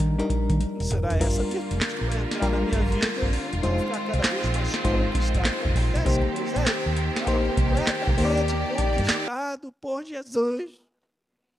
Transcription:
0.00 0.14 D#3 medium
0.00 0.19 G3 medium
0.00 0.19 D4 medium
0.00 0.19 D#4 medium
0.00 0.20 A#4 loud
0.00 kick medium
0.00 closed hi-hat medium
0.19 0.87 G3 medium
0.19 0.88 D4 medium
0.19 0.88 D#4 medium
0.19 0.88 A#4 medium
0.19 closed hi-hat medium
0.30 muted fingered electric bass stroke soft
0.30 kick loud
0.30 closed hi-hat medium
0.50 0.58 D#3 medium
0.50 kick medium
0.50 closed hi-hat medium
0.60 closed hi-hat medium
0.60 high tom medium
0.80 0.88 E1 medium
0.80 closed hi-hat soft
0.91 1.05 F1 loud
0.91 closed hi-hat medium
0.91 mid tom medium
1.10 1.18 F#1 medium
1.10 closed hi-hat medium
1.10 floor tom medium
1.20 1.36 G1 loud
1.20 3.61 D3 medium
1.20 2.05 G3 medium
1.20 3.61 G3 medium
1.20 3.61 A#3 medium
1.20 2.05 D4 medium
1.20 6.01 F4 medium
1.20 2.06 F4 medium
1.20 2.06 A#4 medium
1.20 kick medium
1.20 closed hi-hat medium
1.20 crash medium
1.51 closed hi-hat medium
1.71 1.79 F1 medium
1.71 closed hi-hat medium
1.81 muted fingered electric bass stroke medium
1.81 snare loud
1.81 clap medium
1.81 closed hi-hat medium
2.01 2.24 A#1 medium
2.12 closed hi-hat medium
2.31 snare medium
2.31 closed hi-hat soft
2.41 3.26 G3 medium
2.41 3.27 D4 medium
2.41 3.27 F4 medium
2.41 3.27 A#4 loud
2.41 kick medium
2.41 closed hi-hat medium
2.72 2.95 G1 medium
2.72 kick loud
2.72 closed hi-hat medium
2.92 closed hi-hat medium
3.02 muted fingered electric bass stroke soft
3.02 snare loud
3.02 clap medium
3.02 closed hi-hat medium
3.22 3.30 G1 medium
3.22 kick loud
3.33 open hi-hat medium
3.53 3.61 E1 loud
3.53 closed hi-hat medium
3.62 3.78 F1 loud
3.62 9.28 D#3 medium
3.62 4.48 G#3 medium
3.62 6.03 G#3 medium
3.62 6.03 C4 medium
3.62 4.48 D#4 medium
3.62 4.48 F4 medium
3.62 4.48 C5 loud
3.62 closed hi-hat medium
3.94 closed hi-hat medium
4.14 4.21 C2 medium
4.14 closed hi-hat medium
4.24 snare loud
4.24 clap medium
4.24 closed hi-hat medium
4.44 4.66 A#1 medium
4.54 closed hi-hat medium
4.74 snare medium
4.74 closed hi-hat soft
4.84 5.07 G#1 loud
4.84 5.69 G#3 medium
4.84 5.69 D#4 medium
4.84 5.69 F4 medium
4.84 5.70 C5 loud
4.84 kick medium
4.84 closed hi-hat medium
5.15 kick loud
5.15 closed hi-hat medium
5.34 5.43 G#1 medium
5.34 kick loud
5.34 closed hi-hat medium
5.45 snare loud
5.45 clap medium
5.45 closed hi-hat medium
5.65 5.73 F1 medium
5.65 kick loud
5.75 5.90 A#1 medium
5.75 kick medium
5.75 open hi-hat medium
5.95 6.03 B1 loud
5.95 closed hi-hat medium
6.05 6.21 C2 loud
6.05 6.90 A#3 medium
6.05 9.28 A#3 medium
6.05 8.16 C4 medium
6.05 6.90 D#4 medium
6.05 9.28 G4 medium
6.05 6.91 G4 medium
6.05 6.91 C5 medium
6.05 kick loud
6.05 closed hi-hat medium
6.36 closed hi-hat medium
6.56 6.64 A#1 medium
6.56 closed hi-hat medium
6.66 muted fingered electric bass stroke soft
6.66 snare loud
6.66 clap medium
6.66 closed hi-hat medium
6.86 7.09 D#2 medium
6.97 closed hi-hat medium
7.16 snare medium
7.16 closed hi-hat soft
7.27 8.12 A#3 medium
7.27 8.12 D#4 medium
7.27 8.12 G4 medium
7.27 8.12 C5 loud
7.27 kick medium
7.27 closed hi-hat medium
7.57 7.80 C2 medium
7.57 kick loud
7.57 closed hi-hat medium
7.77 closed hi-hat medium
7.87 muted fingered electric bass stroke soft
7.87 snare loud
7.87 clap medium
7.87 closed hi-hat medium
8.07 8.15 C2 medium
8.07 kick loud
8.17 8.63 D#2 loud
8.17 9.16 A#3 medium
8.17 9.16 D#4 medium
8.17 9.17 G4 medium
8.17 8.26 C5 medium
8.17 9.28 D5 medium
8.17 open hi-hat medium
8.25 9.20 D5 loud
8.37 closed hi-hat medium
8.48 closed hi-hat medium
8.78 kick medium
8.78 closed hi-hat medium
8.98 9.06 G2 medium
8.98 closed hi-hat medium
9.09 muted fingered electric bass stroke soft
9.09 snare loud
9.09 clap medium
9.09 closed hi-hat medium

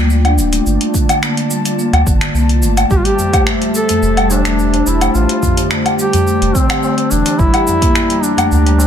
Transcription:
0.00 0.39 D2 medium
0.00 0.23 A#3 loud
0.00 2.86 F4 medium
0.00 2.86 D5 medium
0.00 0.62 G5 medium
0.10 cabasa soft
0.25 0.37 D4 loud
0.25 closed hi-hat soft
0.25 low woodblock medium
0.37 0.60 D1 loud
0.37 cabasa medium
0.53 0.93 A3 loud
0.53 closed hi-hat medium
0.53 cabasa soft
0.66 0.78 G1 medium
0.66 7.35 A5 medium
0.66 cabasa soft
0.81 closed hi-hat soft
0.94 1.21 D3 medium
0.94 kick medium
0.94 cabasa medium
1.09 closed hi-hat medium
1.09 cabasa soft
1.09 low woodblock medium
1.23 1.49 A#3 medium
1.23 finger snap medium
1.23 cabasa soft
1.37 closed hi-hat soft
1.50 1.77 G3 medium
1.50 cabasa medium
1.65 closed hi-hat medium
1.65 cabasa soft
1.79 1.92 A#3 medium
1.79 cabasa soft
1.93 2.03 D2 medium
1.93 closed hi-hat soft
1.93 low woodblock medium
2.07 2.29 G1 medium
2.07 2.34 D3 medium
2.07 kick loud
2.07 cabasa medium
2.21 finger snap medium
2.21 closed hi-hat medium
2.21 cabasa soft
2.34 2.63 C2 medium
2.34 2.61 A#3 medium
2.34 cabasa soft
2.49 closed hi-hat soft
2.62 2.85 G1 medium
2.62 2.71 A3 medium
2.62 cabasa medium
2.77 closed hi-hat medium
2.77 cabasa soft
2.77 low woodblock medium
2.90 3.02 A1 loud
2.90 2.99 G3 loud
2.90 7.35 G4 medium
2.90 3.00 G4 loud
2.90 7.35 C5 medium
2.90 5.12 E5 medium
2.90 kick loud
2.90 cabasa soft
2.98 3.07 F4 medium
3.05 3.47 G4 loud
3.05 3.18 G4 medium
3.05 closed hi-hat soft
3.19 tabla ge medium
3.19 cabasa medium
3.33 3.60 A3 loud
3.33 kick loud
3.33 closed hi-hat medium
3.33 tabla tin medium
3.33 cabasa soft
3.33 low woodblock medium
3.47 finger snap medium
3.47 cabasa soft
3.62 3.74 G3 medium
3.62 closed hi-hat soft
3.75 4.33 A4 loud
3.75 cabasa medium
3.89 4.16 A3 loud
3.89 closed hi-hat medium
3.89 tabla ge medium
3.89 cabasa soft
4.02 4.82 E1 medium
4.02 cabasa soft
4.17 4.44 G3 loud
4.17 closed hi-hat soft
4.17 tabla tin soft
4.17 low woodblock medium
4.30 4.89 D4 loud
4.30 tabla na medium
4.30 cabasa medium
4.45 4.72 A3 loud
4.45 finger snap medium
4.45 closed hi-hat medium
4.45 cabasa soft
4.59 cabasa soft
4.73 4.86 D4 loud
4.73 closed hi-hat soft
4.73 tabla tin medium
4.87 5.09 E1 loud
4.87 5.16 E4 medium
4.87 cabasa medium
5.01 5.41 A3 loud
5.01 closed hi-hat medium
5.01 tabla na medium
5.01 cabasa soft
5.01 low woodblock medium
5.15 5.26 A1 loud
5.15 5.71 F4 medium
5.15 8.86 D5 medium
5.15 cabasa soft
5.29 closed hi-hat soft
5.29 tabla tin soft
5.43 5.70 D3 medium
5.43 kick medium
5.43 tabla ge medium
5.43 cabasa medium
5.57 closed hi-hat medium
5.57 tabla tin medium
5.57 cabasa soft
5.71 5.98 A3 medium
5.71 finger snap medium
5.71 cabasa soft
5.86 closed hi-hat soft
5.86 low woodblock medium
5.99 6.26 G3 medium
5.99 6.56 G4 loud
5.99 cabasa medium
6.13 closed hi-hat medium
6.13 tabla ge medium
6.13 cabasa soft
6.27 6.41 A3 medium
6.27 cabasa soft
6.42 6.52 E1 loud
6.42 closed hi-hat soft
6.55 6.82 D3 medium
6.55 7.12 C4 loud
6.55 kick medium
6.55 tabla na medium
6.55 cabasa medium
6.70 finger snap medium
6.70 closed hi-hat medium
6.70 cabasa soft
6.70 low woodblock medium
6.83 7.10 A3 medium
6.83 tabla na medium
6.83 cabasa soft
6.98 closed hi-hat soft
7.11 7.23 E1 medium
7.11 7.25 E3 medium
7.11 7.40 D4 loud
7.11 cabasa medium
7.25 closed hi-hat medium
7.25 tabla na medium
7.25 cabasa soft
7.39 7.51 G1 loud
7.39 7.48 G3 loud
7.39 8.24 E4 loud
7.39 8.86 G4 medium
7.39 8.86 G5 medium
7.39 8.86 A#5 medium
7.39 kick loud
7.39 cabasa soft
7.54 7.67 G4 medium
7.54 closed hi-hat soft
7.54 low woodblock medium
7.67 tabla ge loud
7.67 cabasa medium
7.81 8.08 A#3 loud
7.81 kick loud
7.81 closed hi-hat medium
7.81 tabla tin medium
7.81 cabasa soft
7.95 finger snap medium
7.95 cabasa soft
8.10 8.22 G3 medium
8.10 closed hi-hat soft
8.23 8.86 D4 loud
8.23 cabasa medium
8.37 8.64 A3 loud
8.37 closed hi-hat medium
8.37 tabla ge medium
8.37 cabasa soft
8.37 low woodblock medium
8.51 8.86 D2 medium
8.51 cabasa soft
8.65 8.86 G3 loud
8.65 closed hi-hat soft
8.65 tabla tin medium
8.78 tabla na medium
8.78 cabasa medium

